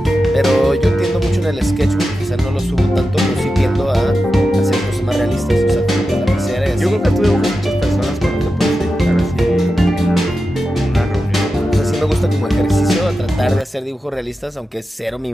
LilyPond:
<<
  \new Staff \with { instrumentName = "Hollow-body jazz guitar" } { \time 7/4 \key g \minor \tempo 4 = 154 bes'4 bes'4 bes'2. r2 | r4. a'4. bes'4 bes'4 c''4 d''4 | bes'4. d''8 d''4. r2 d''4. | c''4 a'4 c''4 bes'8 a'8 f'16 g'8. a'16 f'8. a'4 |
g'1. r4 | }
  \new Staff \with { instrumentName = "Tine electric piano" } { \time 7/4 \key g \minor ees'4 d'8 g'8 f'4 f'8 ees'8 d'8 d'4 f'8 ees'8 g'8 | f'4 d'8 g'8 f'4 f'8 ees'8 d'8 d'4 f'8 d'8 g'8 | f'4 d'8 g'8 f'4 f'8 ees'8 d'8 d'4 f'8 d'8 g'8 | f'4 d'8 g'8 f'4 f'8 ees'8 d'8 d'4 ees'8 c'8 f'8 |
ees'4 d'8 g'8 f'4 f'8 ees'8 d'8 d'4 f'8 ees'8 g'8 | }
  \new Staff \with { instrumentName = "Tonewheel organ" } { \time 7/4 \key g \minor r1. r4 | <g c' f'>8. r16 <g c' g'>16 r16 <g c' f'>4~ <g c' f'>16 r8 <g c' f'>16 r16 <g c' g'>4~ <g c' g'>16 r4 r16 <g c' f'>8 r16 | <g c' f'>8. r16 <g c' f'>16 r16 <g c' f'>4~ <g c' f'>16 r8 <g c' f'>16 r16 <g c' f'>4~ <g c' f'>16 r4 r16 <g c' d'>8 r16 | <a d' g'>8. r16 <a d' g'>16 r16 <a d' g'>4~ <a d' g'>16 r8 <a d' g'>16 r16 <a d' g'>4~ <a d' g'>16 r4 r16 <a d' g'>8 r16 |
<a d' g'>8. r16 <a d' g'>16 r16 <a d' f'>4~ <a d' f'>16 r8 <a d' g'>16 r16 <a d' g'>4~ <a d' g'>16 r4 r16 <a d' g'>8 r16 | }
  \new Staff \with { instrumentName = "Fretless electric bass" } { \clef bass \time 7/4 \key g \minor g,,8 r16 g,,8 r16 d,16 r16 g,8 r16 g,,8 g,8 r16 g,16 r16 g,8 r16 g,,8 g,,8. bes,,8 | g,,8 r16 g,,8 r16 f,,16 r16 g,8 r16 g,,8 g,8 r16 g,16 r16 g,8 r16 g,,8 g,,8. d,8 | g,,8 r16 g,,8 r16 f,,16 r16 g,8 r16 g,,8 g,8 r16 g,16 r16 g,8 r16 g,,8 g,,8. d,8 | f,,8 r16 f,,8 r16 ees,16 r16 f,8 r16 f,,8 f,8 r16 f,16 r16 f,8 r16 f,,8 f,,8. c,8 |
g,,8 r16 g,,8 r16 d,16 r16 g,8 r16 g,,8 g,8 r16 g,16 r16 g,8 r16 g,,8 g,,8. g,8 | }
  \new DrumStaff \with { instrumentName = "Drums" } \drummode { \time 7/4 <hh bd>8 <hh bd>8 <hh sn>8 hh8 <hh bd>8 <hh sn>8 <hh bd sn>8 hh8 <hh bd>8 <hh bd>8 <hh sn>8 hh8 <hh bd>8 hh8 | <hh bd>8 <hh bd>8 <hh sn>8 hh8 <hh bd sn>8 <hh bd>8 <hh bd>8 hh8 <hh bd>8 hh8 <hh sn>8 hh8 hh8 hh8 | <hh bd>8 <hh bd>8 <hh sn>8 hh8 <hh bd>8 hh8 <hh bd>8 hh8 <hh bd>8 <hh bd sn>8 <hh sn>8 hh8 <hh bd sn>8 <hh sn>8 | <hh bd>8 <hh bd>8 <hh sn>8 hh8 <hh bd>8 <hh bd>8 <hh bd>8 hh8 <hh bd>8 hh8 <hh sn>8 hh8 hh8 <hh sn>8 |
<hh bd>8 <hh bd>8 <hh sn>8 hh8 <hh bd>8 <hh sn>8 <hh bd>8 hh8 <hh bd>8 <hh bd>8 <hh sn>8 hh8 <hh bd>8 hh8 | }
>>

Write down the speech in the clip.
Pero yo tiendo mucho en el sketchbook, quizás no lo subo tanto, pero sí tiendo a hacer cosas más realistas, o sea, con la lapicera y así. Yo creo que tú dibujas muchas personas cuando te pones a dibujar así en, en una reunión o algo O sea, así. sí me gusta como ejercicio a tratar de hacer dibujos realistas, aunque es cero mi